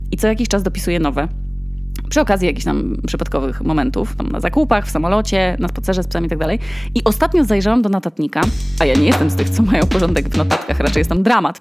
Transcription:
Already playing: F#1
2.85 F#1
8.43 F#1, kick, snare, closed hi-hat, crash
8.60 closed hi-hat
8.78 closed hi-hat
8.95 F#2, snare, closed hi-hat
9.12 clap, closed hi-hat
9.39 snare
9.47 closed hi-hat
9.65 F#1
9.82 kick, closed hi-hat
9.91 snare
9.99 closed hi-hat
10.08 kick
10.17 closed hi-hat
10.34 F#2, snare, closed hi-hat
10.52 clap, closed hi-hat
10.69 C#2
10.79 A1
10.87 snare, closed hi-hat
10.96 kick

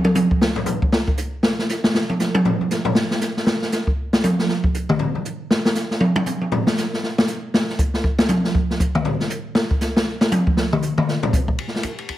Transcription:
0.05 high tom
0.15 hi-hat pedal, high tom
0.31 kick
0.41 snare
0.56 floor tom
0.66 floor tom, hi-hat pedal
0.82 kick
0.92 snare
1.08 kick
1.17 hi-hat pedal
1.43 snare
1.59 snare
1.69 snare, hi-hat pedal
1.84 snare
1.94 snare
2.09 high tom
2.20 snare, hi-hat pedal
2.35 high tom
2.45 floor tom
2.61 floor tom
2.71 snare, hi-hat pedal
2.85 floor tom
2.95 snare
3.11 snare
3.21 snare, hi-hat pedal
3.37 snare
3.47 snare
3.62 snare
3.72 snare, hi-hat pedal
3.87 kick
4.13 snare
4.23 hi-hat pedal, high tom
4.39 snare
4.48 snare
4.64 kick
4.74 hi-hat pedal
4.89 mid tom
4.99 floor tom
5.15 floor tom
5.25 hi-hat pedal
5.51 snare
5.65 snare
5.75 snare, hi-hat pedal
5.91 snare
6.00 high tom
6.16 high tom
6.26 hi-hat pedal, high tom
6.41 high tom
6.52 floor tom
6.67 snare
6.77 snare, hi-hat pedal
6.93 snare
7.03 snare
7.18 snare
7.28 hi-hat pedal
7.54 snare
7.69 snare
7.79 kick, hi-hat pedal
7.94 snare
8.04 kick
8.19 snare
8.28 hi-hat pedal, high tom
8.44 snare
8.55 kick
8.70 snare
8.80 kick, hi-hat pedal
8.95 mid tom
9.05 floor tom
9.20 snare
9.30 hi-hat pedal
9.55 snare
9.71 kick
9.81 snare, hi-hat pedal
9.96 snare
10.21 snare
10.31 hi-hat pedal, high tom
10.47 kick
10.57 snare
10.73 mid tom
10.82 hi-hat pedal
10.98 mid tom
11.08 snare
11.23 floor tom
11.33 kick, hi-hat pedal
11.48 kick
11.58 kick, ride
11.68 snare
11.75 snare
11.83 kick, hi-hat pedal, ride
11.98 ride
12.09 kick, ride

